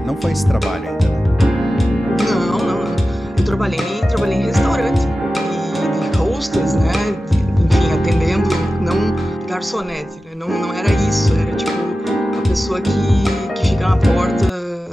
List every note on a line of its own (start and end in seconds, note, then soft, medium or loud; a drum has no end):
0.00 1.42 D#3 medium
0.00 1.40 G#3 medium
0.00 1.41 A#3 medium
0.00 1.42 C4 medium
0.00 0.62 D#4 medium
0.00 1.02 G4 loud
0.00 0.61 G#4 medium
0.22 0.55 G1 medium
0.22 closed hi-hat medium
0.46 kick medium
0.61 0.85 D#4 soft
0.61 0.85 G#4 medium
0.61 cross-stick medium
0.61 closed hi-hat medium
0.86 1.00 A#4 medium
0.86 1.00 D#5 medium
1.00 1.33 G#1 medium
1.00 1.25 G4 soft
1.00 1.25 C5 medium
1.00 kick medium
1.00 closed hi-hat medium
1.25 1.41 F4 soft
1.25 1.64 A#4 medium
1.25 kick medium
1.39 2.94 A#1 medium
1.39 1.95 C#3 medium
1.39 1.96 G#3 medium
1.39 1.96 A#3 medium
1.39 1.97 C4 medium
1.39 kick loud
1.39 closed hi-hat medium
1.43 1.97 F4 loud
1.78 kick medium
1.78 closed hi-hat medium
2.03 2.53 C#3 medium
2.03 2.53 G#3 medium
2.03 2.54 A#3 medium
2.03 2.54 C4 medium
2.08 2.55 G4 medium
2.19 cross-stick loud
2.19 closed hi-hat medium
2.57 4.03 G#3 medium
2.57 4.03 A#3 medium
2.57 4.04 C4 medium
2.57 4.02 C#4 medium
2.57 closed hi-hat soft
2.61 3.78 F4 medium
2.86 cross-stick soft
2.98 kick medium
2.98 closed hi-hat medium
3.24 muted fretless electric bass stroke soft
3.37 3.70 C2 medium
3.37 kick medium
3.37 closed hi-hat medium
3.78 4.01 C5 soft
3.78 4.01 F5 medium
3.78 cross-stick loud
3.78 closed hi-hat medium
4.02 4.16 A#4 medium
4.02 4.16 D#5 medium
4.02 kick medium
4.17 4.50 C2 medium
4.17 4.40 G#4 soft
4.17 4.40 C#5 medium
4.17 closed hi-hat medium
4.42 4.57 F4 soft
4.42 4.79 A#4 medium
4.54 5.09 C#2 medium
4.54 5.11 D#3 loud
4.54 5.11 G#3 medium
4.54 5.12 C4 medium
4.54 5.12 C#4 medium
4.54 kick loud
4.54 closed hi-hat medium
4.58 5.13 F4 loud
4.94 kick medium
4.94 closed hi-hat medium
5.18 5.68 D#3 medium
5.18 5.68 G#3 medium
5.18 5.69 C4 medium
5.18 5.69 C#4 medium
5.22 5.70 G4 medium
5.22 muted fretless electric bass stroke soft
5.35 cross-stick loud
5.35 closed hi-hat medium
5.72 6.45 D#3 medium
5.72 6.46 G#3 medium
5.72 6.46 C4 medium
5.72 6.47 C#4 medium
5.72 5.83 D4 medium
5.72 closed hi-hat soft
5.82 6.51 D#4 medium
6.02 cross-stick soft
6.13 kick medium
6.13 closed hi-hat medium
6.51 6.86 C2 medium
6.51 7.61 D#3 medium
6.51 7.61 G#3 medium
6.51 7.62 C4 medium
6.51 7.62 C#4 medium
6.51 7.62 D#4 medium
6.51 closed hi-hat medium
6.78 kick medium
6.93 cross-stick loud
6.93 closed hi-hat medium
7.31 7.65 G1 medium
7.31 kick medium
7.31 closed hi-hat medium
7.57 kick medium
7.70 9.26 F1 medium
7.70 8.27 F3 medium
7.70 8.27 G#3 medium
7.70 8.28 C4 medium
7.70 8.28 D#4 medium
7.70 kick loud
7.70 closed hi-hat medium
7.74 8.29 G4 loud
8.10 kick medium
8.10 closed hi-hat medium
8.34 8.84 F3 medium
8.34 8.84 G#3 medium
8.34 8.85 C4 medium
8.34 8.85 D#4 medium
8.34 8.86 G#4 medium
8.50 cross-stick loud
8.50 closed hi-hat medium
8.88 10.07 F3 medium
8.88 10.08 G#3 medium
8.88 10.08 C4 medium
8.88 10.09 D#4 medium
8.88 closed hi-hat soft
8.92 10.10 G4 medium
9.18 cross-stick soft
10.46 10.83 F3 medium
10.46 10.84 A#3 medium
10.46 10.84 C4 medium
10.46 10.85 D#4 medium
10.50 10.85 G#4 medium
10.85 11.41 G#1 medium
10.85 11.42 G#3 medium
10.85 11.43 A#3 medium
10.85 11.43 C4 medium
10.85 11.44 D#4 medium
10.85 kick loud
10.85 closed hi-hat medium
10.89 11.44 G4 loud
11.26 kick medium
11.26 closed hi-hat medium
11.50 12.00 G#3 medium
11.50 12.00 A#3 medium
11.50 12.01 C4 medium
11.50 12.02 D#4 medium
11.50 muted fretless electric bass stroke soft
11.54 12.02 G4 medium
11.66 cross-stick loud
11.66 closed hi-hat medium
12.04 12.77 G#3 medium
12.04 12.78 A#3 medium
12.04 12.14 B3 medium
12.04 12.79 D#4 medium
12.04 12.79 G4 medium
12.04 closed hi-hat soft
12.13 12.82 C4 medium
12.33 cross-stick soft
12.45 kick medium
12.45 closed hi-hat medium
12.83 13.18 G1 medium
12.83 13.92 G#3 medium
12.83 13.93 A#3 medium
12.83 13.93 C4 medium
12.83 13.94 D#4 medium
12.83 13.25 G4 medium
12.83 closed hi-hat medium
13.10 kick medium
13.25 13.49 C5 soft
13.25 13.48 F5 medium
13.25 cross-stick loud
13.25 closed hi-hat medium
13.49 13.63 A#4 medium
13.49 13.63 D#5 medium
13.63 13.96 G#1 medium
13.63 13.88 G4 soft
13.63 13.88 C5 medium
13.63 kick medium
13.63 closed hi-hat medium
13.89 14.05 F4 soft
13.89 14.26 A#4 medium
13.89 kick medium
14.02 14.49 A#1 medium
14.02 14.49 G#3 medium
14.02 14.49 A#3 medium
14.02 14.49 C4 medium
14.02 14.49 C#4 medium
14.02 14.49 F4 loud
14.02 kick loud
14.02 closed hi-hat medium
14.42 kick medium
14.42 closed hi-hat medium